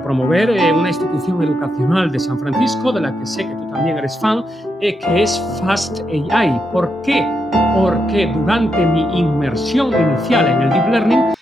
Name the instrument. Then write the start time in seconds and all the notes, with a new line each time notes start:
grand piano
Already playing: E2 C#4 E4 C#5
0.22 B2
0.58 D4 D5 A5
1.00 F#4
1.40 D4
1.79 F#4
2.17 D4
2.53 A2 C#5 A5
2.94 C#4
3.36 E4
3.75 C3 E5 G5
4.21 E4
4.64 G4
5.03 F1 F2 D5 F5
5.49 C3
5.91 A3
6.30 C4 F5 A5
6.72 A3
7.11 D4 F5 A5
7.52 D1 D2 F5 A5
7.94 A2
8.34 D3
8.73 F3 D5 F5
9.13 D3
9.53 A3
9.92 A1 A2 C5 E5
10.32 E3 D5 F5
10.71 C4 E5 G5
11.11 E4 E5 A5